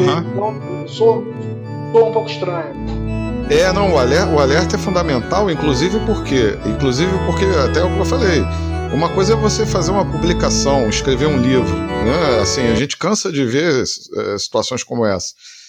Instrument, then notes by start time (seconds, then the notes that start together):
pipe organ
0.24 B2
0.42 C#3
0.60 D3
0.95 B2
1.30 A2
1.64 D3
2.71 A1 A2
3.07 E4
3.26 B1 B2
3.42 C#2 C#3 F#4
3.61 E2 E3 G#4
3.78 A4
3.96 G#4
4.14 F#4
4.48 E4
4.66 C#4
4.84 D2 D3 D4
5.03 E4
5.20 C#2 C#3 F#4
5.55 B1 B2 G#4
5.72 A4
5.89 A1 A2 F#4
6.07 E4
6.25 C#2 C#3 D4
6.60 D2 D3 E4
6.78 F#4
6.96 E2 E3 G#4
7.12 A4
7.28 B4
7.65 G#4
7.83 F#4
8.01 E4
8.18 D4
8.35 E4
8.71 F#4
8.88 G#4
9.06 C#2 C#3 A4
9.41 F#4
9.57 A1 A2
9.76 B1 B2 E4
9.94 C#2 C#3
10.11 A1 A2 A4
10.64 B1 B2
10.82 C#2 C#3
10.99 D2 D3
11.17 F#2 F#3 D4
11.52 E2 E3 A4
11.70 E4
11.87 D2 D3 F#4 B4
12.05 A4 C#5
12.21 F#2 F#3 D5
12.39 C#5
12.57 D2 D3 B4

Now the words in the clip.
dele. Então, sou, sou um pouco estranho. Né? É, não, o alerta, o alerta é fundamental, inclusive porque, inclusive porque até o que eu falei, uma coisa é você fazer uma publicação, escrever um livro, né? Assim, a gente cansa de ver é, situações como essa.